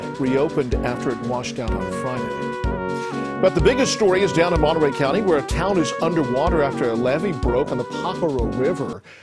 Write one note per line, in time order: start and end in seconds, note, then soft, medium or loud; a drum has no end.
0.00 0.11 D3 medium
0.00 0.11 B3 medium
0.00 0.15 F#4 medium
0.00 0.16 A#4 medium
0.00 snare soft
0.13 0.24 G4 medium
0.13 0.27 B4 medium
0.13 snare soft
0.24 0.50 D2 medium
0.24 0.35 D3 medium
0.24 0.34 B3 medium
0.24 0.37 G4 medium
0.24 0.41 A#4 medium
0.24 snare soft
0.36 0.61 G4 medium
0.36 0.62 B4 medium
0.36 snare soft
0.48 0.58 D3 medium
0.48 0.59 B3 medium
0.48 snare soft
0.60 snare soft
0.72 0.99 F#1 medium
0.72 0.83 C#3 medium
0.72 0.82 A#3 medium
0.72 1.40 C#4 medium
0.72 1.41 F#4 medium
0.72 kick medium
0.86 snare soft
0.96 1.06 C#3 medium
0.96 1.06 A#3 medium
0.96 snare soft
1.09 snare soft
1.20 1.46 C#2 medium
1.20 1.29 C#3 medium
1.20 1.30 A#3 medium
1.20 snare soft
1.32 snare soft
1.44 1.53 C#3 medium
1.44 1.54 A#3 medium
1.44 snare soft
1.56 snare soft
1.67 1.95 F#2 medium
1.67 1.79 C#3 medium
1.67 1.78 A#3 medium
1.67 1.79 F#4 medium
1.67 1.78 A#4 loud
1.67 kick medium
1.78 1.90 G4 medium
1.78 1.90 B4 loud
1.90 2.03 C#3 medium
1.90 2.01 A#3 medium
1.90 2.17 A#4 medium
1.90 2.18 C#5 medium
1.90 snare soft
2.05 snare soft
2.15 2.42 C#2 medium
2.15 2.25 C#3 medium
2.15 2.26 A#3 medium
2.15 2.64 F#4 medium
2.15 2.66 B4 loud
2.15 snare soft
2.29 snare soft
2.39 2.49 C#3 medium
2.39 2.50 A#3 medium
2.39 snare soft
2.51 snare soft
2.64 2.90 F#2 loud
2.64 2.74 C#3 medium
2.64 2.74 A#3 medium
2.64 2.73 F#4 medium
2.64 2.73 A#4 loud
2.64 kick medium
2.71 2.79 G4 medium
2.71 2.78 B4 medium
2.77 3.14 F#4 medium
2.77 3.13 A#4 loud
2.88 2.98 C#3 medium
2.88 2.98 A#3 medium
2.88 snare soft
3.01 snare soft
3.10 3.39 C#2 medium
3.10 3.20 C#3 medium
3.10 3.22 A#3 medium
3.10 3.60 C#4 medium
3.10 3.61 F#4 loud
3.10 snare soft
3.23 snare soft
3.36 3.46 C#3 medium
3.36 3.45 A#3 medium
3.47 snare soft
3.59 3.87 G2 loud
3.59 3.69 D3 medium
3.59 3.70 B3 medium
3.59 3.68 G4 loud
3.59 3.71 A#4 loud
3.59 kick loud
3.69 3.83 G4 medium
3.69 3.85 B4 loud
3.81 3.93 D3 medium
3.81 3.99 A#4 medium
3.81 4.02 C#5 loud
3.81 snare soft
3.87 3.96 B3 medium
3.95 4.07 A#4 medium
3.95 snare soft
4.02 4.56 G4 medium
4.02 4.12 C#5 medium
4.07 4.35 F#2 medium
4.07 4.17 D3 medium
4.07 4.18 B3 medium
4.07 4.59 B4 loud
4.07 snare soft
4.20 snare soft
4.32 4.41 D3 medium
4.32 4.42 B3 medium
4.32 snare soft
4.46 snare soft
4.55 4.83 B1 loud
4.55 4.66 D3 medium
4.55 4.67 B3 medium
4.55 4.70 F#4 medium
4.55 4.75 A#4 loud
4.55 kick loud
4.67 4.88 G4 medium
4.67 snare soft
4.74 4.93 B4 loud
4.80 4.91 D3 medium
4.80 4.91 B3 medium
4.80 snare soft
4.87 5.02 F#4 medium
4.91 5.06 A#4 medium
4.91 snare soft
5.03 5.32 F#2 medium
5.03 5.14 D3 medium
5.03 5.14 B3 medium
5.03 5.25 D4 medium
5.03 snare soft
5.08 5.28 F#4 medium
5.15 snare soft
5.26 5.38 D3 medium
5.26 5.38 B3 medium
5.26 5.47 E4 medium
5.26 5.51 G4 medium
5.26 snare soft
5.37 snare soft
5.46 5.53 G4 medium
5.50 5.78 F#1 medium
5.50 5.60 C#3 medium
5.50 5.61 A#3 medium
5.50 5.65 F#4 medium
5.50 5.58 B4 medium
5.50 kick medium
5.57 5.70 A#4 loud
5.63 5.74 G4 medium
5.68 5.78 B4 medium
5.74 5.87 C#3 medium
5.74 5.85 A#3 medium
5.74 5.97 A#4 medium
5.74 snare soft
5.78 5.99 C#5 loud
5.86 snare soft
5.98 6.26 C#2 medium
5.98 6.09 C#3 medium
5.98 6.08 A#3 medium
5.98 6.49 F#4 medium
5.98 6.51 B4 medium
5.98 snare soft
6.10 snare soft
6.22 6.32 C#3 medium
6.22 6.33 A#3 medium
6.22 snare soft
6.35 snare soft
6.47 6.74 F#1 medium
6.47 6.58 C#3 medium
6.47 6.56 A#3 medium
6.47 6.73 F#4 medium
6.47 6.75 A#4 loud
6.47 kick medium
6.70 6.81 C#3 medium
6.70 6.81 A#3 medium
6.70 6.97 E4 medium
6.70 6.98 G4 medium
6.70 snare soft
6.82 snare soft
6.94 7.23 F#1 medium
6.94 7.05 C#3 medium
6.94 7.03 A#3 medium
6.94 7.43 C#4 medium
6.94 7.43 F#4 medium
6.94 snare soft
7.06 snare soft
7.18 7.30 C#3 medium
7.18 7.28 A#3 medium
7.18 snare soft
7.31 snare soft
7.42 7.70 G1 loud
7.42 7.53 D3 medium
7.42 7.52 B3 medium
7.42 7.55 G4 medium
7.42 kick medium
7.47 7.56 A#4 loud
7.57 7.62 G4 medium
7.57 7.61 B4 medium
7.65 7.75 B3 medium
7.65 7.73 G4 soft
7.65 7.81 A#4 medium
7.65 7.70 B4 medium
7.65 snare soft
7.69 7.78 D3 medium
7.69 7.86 F#4 medium
7.78 7.94 B4 medium
7.78 snare soft
7.85 7.96 G4 medium
7.90 8.18 D2 medium
7.90 8.00 D3 medium
7.90 8.00 B3 medium
7.90 8.03 A#4 medium
7.90 snare soft
7.96 8.05 G4 medium
8.02 8.26 B4 medium
8.02 snare soft
8.07 8.27 G4 medium
8.13 8.25 D3 medium
8.13 8.23 B3 medium
8.13 snare soft
8.28 snare soft
8.39 8.65 F#1 loud
8.39 8.48 C#3 medium
8.39 8.48 A#3 medium
8.39 8.93 C#4 medium
8.39 8.93 F#4 medium
8.39 kick medium
8.51 snare soft
8.62 8.71 C#3 medium
8.62 8.71 A#3 medium
8.62 snare soft
8.75 snare soft
8.86 8.93 C#2 medium
8.86 8.93 C#3 medium
8.86 8.93 A#3 medium
8.86 snare soft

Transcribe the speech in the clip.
reopened after it washed out on Friday. But the biggest story is down in Monterey County, where a town is underwater after a levee broke on the Pajaro River.